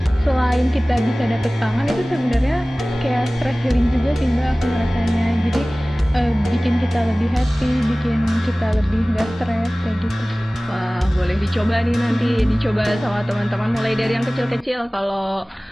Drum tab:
CC |----------------|----------------|x-x-x-x-x-x-x-x-|x-x-x-x-x-x-x-x-|
RD |x-x-x-x-x-x-x-x-|x-x-x-x-x-x-x-x-|----------------|----------------|
SD |--------oo------|--------o-------|--------o-------|--------o----o--|
BD |o---------o-----|o---------o-----|o-----o---------|o-----o---------|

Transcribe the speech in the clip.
selain kita bisa dapet pangan itu sebenarnya kayak stress healing juga sih mbak aku ngerasanya. Jadi eh, bikin kita lebih happy bikin kita lebih nggak stres kayak gitu wah boleh dicoba nih nanti dicoba sama teman-teman mulai dari yang kecil-kecil kalau